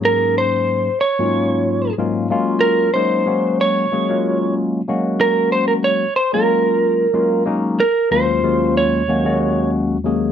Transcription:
X:1
M:4/4
L:1/16
Q:"Swing 16ths" 1/4=93
K:Gblyd
V:1 name="Lead electric guitar"
B2 c4 d6 z4 | B2 c4 d6 z4 | B2 c B d2 c B6- B z2 | B2 c4 d6 z4 |]
V:2 name="Tine electric piano"
[A,,G,B,DEA]4- [A,,G,B,DEA] z2 [A,,G,B,DEF]4 z [A,,G,B,DEF]2 [G,A,B,DF]2- | [G,A,B,DF]2 [G,A,B,DE]2 [G,A,B,DG]4 [G,A,B,DA] [G,A,B,DF]4 z [G,A,B,DG]2- | [G,A,B,DG]4- [G,A,B,DG] z2 [G,A,B,DF]4 z [G,A,B,DF]2 [G,A,B,DE]2 | z2 [E,,G,A,B,DF]2 [E,,G,A,B,DF]4 [E,,G,A,B,DG] [E,,G,A,B,DG]4 z [E,,G,A,B,DA]2 |]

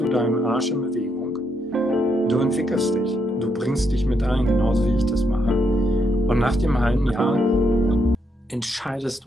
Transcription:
X:1
M:4/4
L:1/16
Q:1/4=88
K:Gm
V:1 name="Tine electric piano"
[A,CDFA]8- [A,CDFA]2 [A,CDFc] [A,CDFA]4- [A,CDFA] | [G,B,DFA]8- [G,B,DFA]2 [G,B,DFc]6 | [G,B,DFA]8- [G,B,DFA]2 [G,B,DFB] [G,B,DFA]4- [G,B,DFA] |]
V:2 name="Sub bass" clef=bass
z16 | z6 G,,,6- G,,, z F,,,2- | F,,,4- F,,, z G,,,3 z3 F,,,2 B,,, C,, |]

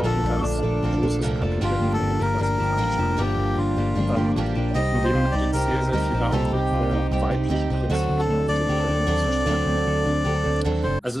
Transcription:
X:1
M:4/4
L:1/16
Q:1/4=153
K:Cdor
V:1 name="Melodica"
A4 D8 z4 | F3 A3 B2 B8 | G4 F8 z4 | e3 c3 d2 B4 B4 |
A2 G6 z8 | ^F3 A3 d8- d2- | d12 z2 c2 |]
V:2 name="Clean electric guitar"
[F,D]2 A,2 D2 A,2 C D F,2 A,2 F,2 | F,2 B,2 C D B,2 D2 F,2 B,2 F,2 | F,2 B,2 D2 B,2 D2 F,2 B,2 F,2 | G,2 E2 F G E2 G2 C2 E2 C2 |
G,2 E2 F G E2 G2 C2 E2 C2 | ^F,2 D2 A2 D2 G A C2 D2 C2 | ^F,2 C D A2 D2 G A C2 D2 C2 |]
V:3 name="Twelve-string acoustic guitar"
[B,,D,F,B,DA]6 [F,B,DA]2 [F,B,DA]2 [F,B,DA]2 [B,,D,F,B,DA]2 [F,B,DA]2 | [G,,D,F,B,DG]6 [F,B,DG]2 [F,B,DG]2 [F,B,DG]2 [G,,D,F,B,DG]2 [F,B,DG]2 | [G,,D,F,B,DG]6 [F,B,DG]2 [F,B,DG]2 [F,B,DG]2 [G,,D,F,B,DG]2 [F,B,DG]2 | [C,G,CEG]6 [CEG]2 [G,CEG]2 [CEG]2 [C,G,CEG]2 [CEG]2 |
[C,G,CEG]6 [CEG]2 [G,CEG]2 [CEG]2 [C,G,CEG]2 [CEG]2 | [D,^F,CDA]6 [CDA]2 [F,CDA]2 [CDA]2 [D,F,CDA]2 [CDA]2 | [D,^F,CDA]6 [CDA]2 [F,CDA]2 [CDA]2 [D,F,CDA]2 [CDA]2 |]
V:4 name="Picked electric bass" clef=bass
B,,,2 B,,,2 B,,,2 B,,,2 B,,,2 B,,,2 C,,2 F,,,2 | G,,,2 G,,,2 G,,,2 G,,,2 G,,,2 G,,,2 A,,,2 F,,,2 | G,,,2 G,,,2 G,,,2 G,,,2 G,,,2 G,,,2 A,,,2 B,,,2 | C,,2 C,,2 C,,2 C,,2 C,,2 C,,2 D,,2 B,,,2 |
C,,2 C,,2 C,,2 C,,2 C,,2 C,,2 D,,2 C,,2 | D,,2 D,,2 D,,2 D,,2 D,,2 D,,2 E,,2 C,,2 | D,,2 D,,2 D,,2 D,,2 D,,2 D,,2 E,,2 ^F,,,2 |]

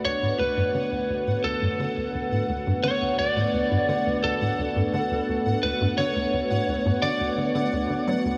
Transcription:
X:1
M:4/4
L:1/16
Q:1/4=86
K:D
V:1 name="Synth texture"
f16- | f16- | f16 |]
V:2 name="Lead electric guitar"
c2 B6 A6 z2 | c2 d6 A8 | B2 c6 d6 z2 |]
V:3 name="Analog synth pad"
[A,B,DFB]16- | [A,B,DFB]16- | [A,B,DFB]16 |]
V:4 name="Analog synth bass" clef=bass
D,, A,, D,, G,, D, D,, D,, A,, D,, G,, D, D,, D,, A,, D,, G,, | D, D,, D,, A,, D,, G,, D, D,, D,, A,, D,, G,, D, D,, D,, A,, | D,, G,, D, D,, D,, A,, D,, G,, D, D,, D, D, D,, D, F, D,, |]
V:5 name="Synth drone" clef=bass
D,,16- | D,,16- | D,,16 |]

